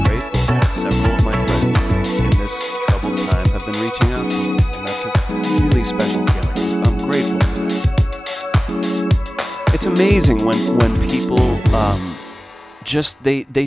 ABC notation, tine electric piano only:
X:1
M:4/4
L:1/16
Q:1/4=106
K:F#dor
V:1 name="Tine electric piano"
z4 z [F,B,CEA]4- [F,B,CEA] [F,B,CEG] [F,B,CEA]4- [F,B,CEA] | z4 z [F,B,CDG] z6 z [F,B,CDG]3 | z4 z [F,G,B,DG]4- [F,G,B,DG] [F,G,B,DG] [F,G,B,DG] z2 [F,A,CEG]2- | [F,A,CEG]4- [F,A,CEG] [F,A,CEG] z6 z [F,A,CEG]3 |
z4 z [F,B,CEA]4- [F,B,CEA] [F,B,CEG] [F,B,CEA]4- [F,B,CEA] | [F,A,CEG] z [F,A,CEG]2 z12 |]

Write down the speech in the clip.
grateful that several of my friends in this troubled time have been reaching out to me, and that's a really special feeling. I'm I'm grateful for that. It's amazing when when people um, just they they